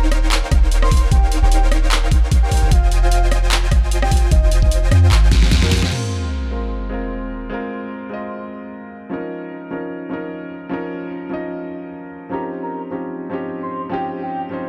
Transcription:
0.00 0.41 D#1 loud
0.00 0.89 D#4 medium
0.00 0.89 A#4 medium
0.00 0.89 C5 medium
0.00 0.89 C#5 medium
0.00 0.89 F5 medium
0.00 0.89 G5 medium
0.12 cross-stick medium
0.12 closed hi-hat medium
0.32 clap loud
0.32 closed hi-hat medium
0.51 1.41 D#1 loud
0.51 kick loud
0.51 cross-stick medium
0.51 closed hi-hat medium
0.72 closed hi-hat medium
0.82 1.02 C6 medium
0.82 cross-stick medium
0.91 1.08 D#4 medium
0.91 1.08 A#4 medium
0.91 1.08 C5 medium
0.91 1.08 F5 medium
0.91 1.08 G5 medium
0.91 kick loud
0.91 open hi-hat medium
0.97 closed hi-hat medium
1.11 2.49 D#4 medium
1.11 2.49 A#4 medium
1.11 2.49 C5 medium
1.11 2.49 C#5 medium
1.11 2.49 F5 medium
1.11 1.31 G5 loud
1.11 2.49 G5 medium
1.11 kick loud
1.11 closed hi-hat medium
1.32 closed hi-hat medium
1.42 2.21 D#1 medium
1.42 1.62 G5 medium
1.52 closed hi-hat medium
1.72 cross-stick medium
1.72 closed hi-hat medium
1.92 clap loud
1.92 closed hi-hat medium
2.12 kick loud
2.12 closed hi-hat medium
2.31 kick loud
2.31 closed hi-hat medium
2.42 2.73 G5 medium
2.51 2.68 D#4 medium
2.51 2.68 A#4 medium
2.51 2.68 C5 medium
2.51 2.68 C#5 medium
2.51 2.68 F5 medium
2.51 2.68 G5 medium
2.51 kick medium
2.51 open hi-hat loud
2.57 closed hi-hat medium
2.62 3.73 F1 medium
2.71 4.09 F4 medium
2.71 4.09 C5 medium
2.71 4.09 D#5 medium
2.71 2.91 F5 loud
2.71 4.09 G5 medium
2.71 4.09 G#5 medium
2.71 kick loud
2.71 closed hi-hat medium
2.92 closed hi-hat medium
3.03 3.22 F5 medium
3.12 closed hi-hat medium
3.31 cross-stick medium
3.31 closed hi-hat medium
3.51 clap loud
3.51 closed hi-hat medium
3.71 4.30 G1 loud
3.71 kick loud
3.71 cross-stick medium
3.71 closed hi-hat medium
3.91 closed hi-hat medium
4.02 4.22 G5 loud
4.02 cross-stick medium
4.11 4.28 F4 medium
4.11 4.28 C5 medium
4.11 4.28 G#5 medium
4.11 kick loud
4.11 open hi-hat loud
4.17 closed hi-hat medium
4.31 4.90 F1 loud
4.31 4.51 D#5 loud
4.31 5.60 D#5 medium
4.31 kick loud
4.31 closed hi-hat medium
4.51 closed hi-hat medium
4.62 4.82 D#5 medium
4.62 kick medium
4.71 closed hi-hat medium
4.91 5.11 F2 medium
4.91 cross-stick medium
4.91 closed hi-hat medium
5.11 5.53 G#1 loud
5.11 clap loud
5.11 closed hi-hat medium
5.32 kick loud
5.32 snare medium
5.32 closed hi-hat medium
5.42 snare medium
5.51 5.90 F2 medium
5.51 kick loud
5.51 snare medium
5.51 closed hi-hat medium
5.62 5.69 F4 medium
5.62 5.82 A#4 medium
5.62 5.69 C5 medium
5.62 5.69 D#5 medium
5.62 5.69 G5 medium
5.62 5.69 G#5 medium
5.62 snare medium
5.71 5.89 F4 medium
5.71 5.89 C5 medium
5.71 5.89 D#5 medium
5.71 5.89 G5 medium
5.71 5.89 G#5 medium
5.71 kick medium
5.71 snare loud
5.71 open hi-hat loud
5.77 closed hi-hat medium
5.82 snare medium
5.89 6.48 G#3 medium
5.89 6.49 C4 medium
5.89 6.50 F4 medium
5.89 crash medium
5.89 sub drop medium
5.93 6.50 A#4 medium
6.51 6.88 G#3 medium
6.51 6.89 C4 medium
6.51 6.90 F4 medium
6.51 6.90 A#4 medium
6.90 7.48 G#3 medium
6.90 7.49 C4 medium
6.90 7.50 F4 medium
6.94 7.50 A#4 medium
7.50 8.08 G#3 medium
7.50 8.09 C4 medium
7.50 8.10 F4 medium
7.54 8.10 A#4 loud
8.10 9.08 G#3 medium
8.10 9.09 C4 medium
8.10 9.10 F4 medium
8.10 9.10 D#5 medium
9.10 9.68 F3 medium
9.10 9.69 C#4 medium
9.10 9.70 D#4 medium
9.10 9.70 A#4 medium
9.71 10.08 F3 medium
9.71 10.09 C#4 medium
9.71 10.10 D#4 medium
9.71 10.10 A#4 medium
10.09 10.68 F3 medium
10.09 10.69 C#4 medium
10.09 10.70 D#4 medium
10.09 10.70 A#4 medium
10.69 11.28 F3 medium
10.69 11.29 C#4 medium
10.69 11.30 D#4 medium
10.69 11.30 A#4 loud
11.30 12.28 F3 medium
11.30 12.29 C#4 medium
11.30 12.30 D#4 medium
11.30 12.30 D#5 medium
12.29 12.88 F3 medium
12.29 12.89 C4 medium
12.29 12.89 C#4 medium
12.29 12.90 D#4 medium
12.29 12.90 G4 medium
12.29 12.51 A#5 loud
12.63 12.82 A#5 medium
12.91 13.28 F3 medium
12.91 13.29 C4 medium
12.91 13.29 C#4 medium
12.91 13.30 D#4 medium
12.91 13.30 G4 medium
13.29 13.88 F3 medium
13.29 13.89 C4 medium
13.29 13.89 C#4 medium
13.29 13.90 D#4 medium
13.33 13.90 G4 medium
13.62 13.82 C6 medium
13.90 14.48 F3 loud
13.90 14.49 C4 medium
13.90 14.49 C#4 medium
13.90 14.50 D#4 medium
13.90 14.50 G4 loud
13.90 14.11 G5 loud
14.23 14.42 G5 medium
14.49 14.69 F3 medium
14.49 14.69 C4 medium
14.49 14.69 C#4 medium
14.49 14.69 D#4 medium
14.54 14.69 C5 medium

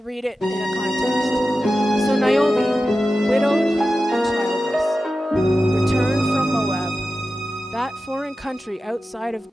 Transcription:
0.40 2.85 G#1 medium
0.40 0.70 F#3 medium
0.40 1.61 A#5 loud
1.03 1.32 B3 medium
1.33 1.63 B4 medium
1.64 1.82 G#3 medium
1.64 2.22 G#5 loud
2.26 2.56 G#4 loud
2.26 2.88 D#5 medium
2.56 2.75 B3 medium
2.88 4.09 G#1 medium
2.88 3.17 G#3 medium
2.88 3.77 E5 loud
3.50 3.80 E4 medium
3.80 4.12 G#5 loud
3.80 4.10 G#5 medium
4.12 5.33 G#1 medium
4.12 4.30 A#3 loud
4.12 5.05 A#5 loud
4.73 5.03 D#5 loud
5.05 5.22 D#4 loud
5.36 7.17 G#1 loud
5.36 5.64 F#3 medium
5.36 8.59 D#6 loud

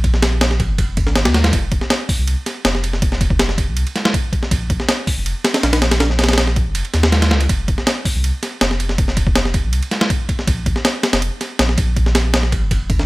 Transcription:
0.00 0.71 A#1 medium
0.00 kick medium
0.00 ride medium
0.14 snare soft
0.22 snare loud
0.22 ride medium
0.41 snare loud
0.41 ride medium
0.51 snare medium
0.60 kick loud
0.60 ride medium
0.70 0.99 F1 loud
0.78 kick loud
0.78 ride medium
0.97 1.27 G#1 loud
0.97 kick medium
0.97 ride medium
1.07 snare soft
1.16 snare loud
1.16 ride medium
1.25 1.52 D#2 loud
1.25 snare loud
1.25 ride medium
1.34 snare loud
1.34 ride medium
1.44 snare loud
1.44 ride medium
1.53 1.80 F1 loud
1.53 kick loud
1.53 ride medium
1.72 kick loud
1.72 ride medium
1.81 snare medium
1.90 snare loud
1.90 ride medium
2.09 kick loud
2.09 open hi-hat medium
2.19 2.35 C2 loud
2.27 ride medium
2.46 snare medium
2.46 ride medium
2.65 3.69 F1 medium
2.65 snare loud
2.65 ride medium
2.75 snare medium
2.84 ride medium
2.93 snare soft
3.02 kick loud
3.02 ride medium
3.12 snare soft
3.21 kick loud
3.21 ride medium
3.30 kick loud
3.39 snare loud
3.39 ride medium
3.49 snare medium
3.58 kick loud
3.58 ride medium
3.68 3.84 C2 loud
3.77 ride medium
3.87 ride soft
3.96 snare medium
3.96 ride medium
4.05 snare loud
4.14 kick loud
4.14 ride medium
4.33 kick medium
4.33 ride medium
4.43 snare soft
4.51 4.78 A#1 loud
4.51 kick loud
4.51 ride medium
4.70 kick loud
4.70 ride medium
4.80 snare medium
4.89 snare loud
4.89 ride medium
5.07 kick loud
5.07 open hi-hat medium
5.17 5.34 F1 loud
5.26 ride medium
5.45 snare loud
5.45 ride medium
5.54 snare loud
5.54 ride medium
5.63 6.68 A#1 medium
5.63 snare loud
5.63 ride medium
5.73 snare loud
5.73 ride medium
5.82 snare loud
5.82 ride medium
5.91 snare loud
5.91 ride medium
6.00 snare loud
6.00 ride medium
6.10 snare soft
6.19 snare medium
6.19 ride medium
6.24 snare medium
6.24 ride medium
6.29 snare medium
6.29 ride medium
6.33 snare medium
6.33 ride medium
6.38 snare loud
6.38 ride medium
6.47 snare medium
6.56 kick medium
6.56 ride medium
6.66 6.83 F1 loud
6.75 ride medium
6.85 ride soft
6.94 7.32 D#2 medium
6.94 snare medium
6.94 ride medium
7.03 snare loud
7.12 snare loud
7.12 ride medium
7.22 snare loud
7.22 ride medium
7.31 7.48 C#2 medium
7.31 snare loud
7.40 ride medium
7.49 7.76 F1 loud
7.49 kick loud
7.49 ride medium
7.68 kick loud
7.68 ride medium
7.78 snare medium
7.87 snare loud
7.87 ride medium
8.05 kick medium
8.05 open hi-hat medium
8.15 8.32 C2 loud
8.24 ride medium
8.43 snare soft
8.43 ride medium
8.61 9.66 F1 medium
8.61 snare loud
8.61 ride medium
8.71 snare medium
8.80 ride medium
8.89 snare soft
8.98 kick loud
8.98 ride medium
9.08 snare soft
9.17 kick loud
9.17 ride medium
9.27 kick loud
9.36 snare loud
9.36 ride medium
9.45 snare medium
9.54 kick loud
9.54 ride medium
9.64 9.81 C2 loud
9.73 ride medium
9.82 ride soft
9.91 snare medium
9.91 ride medium
10.01 snare loud
10.10 kick loud
10.10 ride medium
10.29 kick medium
10.29 ride medium
10.39 snare soft
10.47 10.74 A#1 loud
10.47 kick loud
10.47 ride medium
10.66 kick loud
10.66 ride medium
10.76 snare medium
10.85 snare loud
10.85 ride medium
11.03 snare loud
11.03 ride medium
11.13 11.30 F1 loud
11.13 snare loud
11.13 ride medium
11.22 ride medium
11.41 snare medium
11.41 ride medium
11.59 12.64 A#1 medium
11.59 snare loud
11.59 ride medium
11.69 snare medium
11.78 kick loud
11.78 ride medium
11.96 kick medium
11.96 ride medium
12.06 snare soft
12.15 snare loud
12.15 ride medium
12.34 snare loud
12.34 ride medium
12.43 snare medium
12.52 kick loud
12.52 ride medium
12.62 12.91 F1 loud
12.71 kick loud
12.71 ride medium
12.90 13.05 G#1 loud
12.90 kick medium
12.90 ride medium
12.99 snare soft

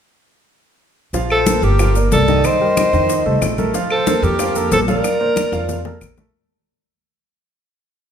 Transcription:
1.13 1.59 A#1 medium
1.13 1.41 F3 medium
1.13 1.41 F4 medium
1.13 1.41 F5 medium
1.13 high bongo medium
1.13 high conga soft
1.13 maracas medium
1.30 1.66 A4 medium
1.30 1.64 C5 medium
1.30 high conga soft
1.30 claves medium
1.46 1.73 A#3 medium
1.46 1.74 A4 medium
1.46 1.74 A#4 medium
1.46 high bongo medium
1.46 high conga medium
1.46 maracas medium
1.62 2.08 G1 medium
1.62 1.96 G4 medium
1.62 1.96 A#4 medium
1.62 high bongo soft
1.62 high conga soft
1.62 maracas soft
1.79 1.93 F3 medium
1.79 1.93 F4 medium
1.79 1.93 F5 medium
1.79 high bongo medium
1.79 high conga soft
1.79 claves medium
1.79 maracas medium
1.95 2.22 A#3 medium
1.95 2.22 A#4 medium
1.95 2.23 D5 medium
1.95 high bongo soft
1.95 high conga soft
1.95 maracas medium
2.11 2.40 C2 medium
2.11 2.47 A4 medium
2.11 2.46 D5 medium
2.11 high bongo medium
2.11 low bongo medium
2.11 high conga medium
2.11 maracas medium
2.28 2.55 D#3 medium
2.28 2.55 D#4 medium
2.28 2.55 D#5 medium
2.28 high bongo soft
2.28 high conga medium
2.28 maracas soft
2.44 3.43 C5 medium
2.44 3.42 D#5 medium
2.44 high bongo medium
2.44 high conga soft
2.44 claves medium
2.44 maracas medium
2.61 2.87 G3 medium
2.61 2.88 G4 medium
2.61 2.88 A#4 medium
2.61 high bongo soft
2.61 high conga soft
2.77 high bongo medium
2.77 high conga medium
2.77 claves medium
2.77 maracas medium
2.93 3.23 F2 medium
2.93 3.20 D#3 medium
2.93 3.20 D#4 medium
2.93 3.20 D#5 medium
2.93 high bongo soft
2.93 high conga soft
2.93 maracas soft
3.09 high bongo medium
3.09 high conga soft
3.09 maracas medium
3.25 3.41 C2 medium
3.25 3.52 A3 medium
3.25 3.53 A4 medium
3.25 3.53 C5 medium
3.25 high conga soft
3.41 3.70 A#1 medium
3.41 high bongo medium
3.41 low bongo medium
3.41 high conga soft
3.41 claves medium
3.41 maracas medium
3.58 3.72 A3 medium
3.58 3.72 A4 medium
3.58 3.72 A#4 medium
3.58 high bongo soft
3.58 high conga medium
3.58 maracas soft
3.74 4.01 F3 medium
3.74 4.01 F4 medium
3.74 4.01 F5 medium
3.74 high bongo medium
3.74 high conga soft
3.74 maracas medium
3.90 4.25 A4 medium
3.90 4.25 C5 medium
3.90 high conga soft
3.90 claves medium
4.07 4.34 A#3 medium
4.07 4.34 A4 medium
4.07 4.34 A#4 medium
4.07 high bongo medium
4.07 high conga medium
4.07 maracas medium
4.22 4.68 F2 loud
4.22 4.72 G4 medium
4.22 4.71 A#4 medium
4.22 high bongo soft
4.22 high conga soft
4.22 maracas soft
4.39 4.53 F3 medium
4.39 4.53 F4 medium
4.39 4.53 F5 medium
4.39 high bongo medium
4.39 high conga soft
4.39 claves medium
4.39 maracas medium
4.55 4.82 A#3 medium
4.55 4.82 A4 medium
4.55 4.82 A#4 medium
4.55 high bongo soft
4.55 high conga soft
4.55 maracas medium
4.71 5.00 A#1 medium
4.71 4.80 A4 medium
4.71 4.78 C5 medium
4.71 high bongo medium
4.71 low bongo medium
4.71 high conga medium
4.71 maracas medium
4.88 5.14 F3 medium
4.88 5.15 F4 medium
4.88 5.98 A#4 loud
4.88 5.97 D5 medium
4.88 5.15 F5 medium
4.88 high bongo soft
4.88 high conga medium
4.88 maracas soft
5.04 high bongo medium
5.04 high conga soft
5.04 claves medium
5.04 maracas medium
5.20 5.47 A#3 medium
5.20 5.47 A#4 medium
5.20 5.47 C5 medium
5.20 high bongo soft
5.20 high conga soft
5.36 high bongo medium
5.36 high conga medium
5.36 claves medium
5.36 maracas medium
5.52 5.98 F2 medium
5.52 5.79 F3 medium
5.52 5.79 F4 medium
5.52 5.80 F5 medium
5.52 high bongo medium
5.52 high conga soft
5.52 maracas soft
5.69 low bongo medium
5.69 high conga soft
5.69 maracas medium
5.85 6.12 A#3 medium
5.85 6.12 A4 medium
5.85 6.12 A#4 medium
5.85 low bongo medium
5.85 high conga soft
6.01 6.30 A#1 medium
6.01 low bongo medium
6.01 high conga soft
6.01 claves medium
6.01 maracas medium
6.17 6.31 A3 medium
6.17 6.31 A4 medium
6.17 6.31 A#4 medium
6.17 low bongo medium
6.17 high conga medium
6.17 maracas soft

